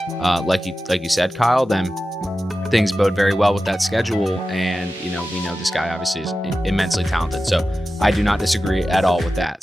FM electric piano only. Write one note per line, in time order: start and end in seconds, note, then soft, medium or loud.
0.07 1.66 E3 medium
0.07 1.66 E4 medium
0.07 1.67 G4 medium
0.11 1.68 C#5 medium
0.11 1.69 G5 medium
1.69 2.23 E3 medium
1.69 2.23 E4 medium
1.69 2.24 G4 medium
1.69 2.24 C#5 medium
1.69 1.95 G5 medium
1.69 1.96 A5 medium
1.97 2.22 A5 medium
2.21 4.33 F#3 medium
2.21 4.33 F#4 medium
2.21 4.34 A4 medium
2.25 4.35 C#5 medium
2.25 4.35 E5 medium
4.35 6.20 F#3 medium
4.35 6.21 F#4 medium
4.35 6.22 A4 medium
4.39 6.22 C#5 medium
4.39 5.71 F#5 medium
5.18 5.43 B5 medium
5.45 5.70 A5 medium
5.72 5.97 F#5 medium
5.99 6.49 E5 medium
6.24 6.52 F#3 medium
6.24 6.52 F#4 medium
6.24 6.52 A4 medium
6.24 6.53 C#5 medium
6.24 6.53 F#5 medium
6.50 8.61 E3 medium
6.50 8.62 E4 medium
6.50 8.63 G4 medium
6.54 8.63 C#5 medium
6.54 8.64 F#5 medium
8.64 9.46 E3 medium
8.64 9.46 E4 medium
8.64 9.46 G4 medium
8.68 9.46 C#5 medium
8.68 9.46 F#5 medium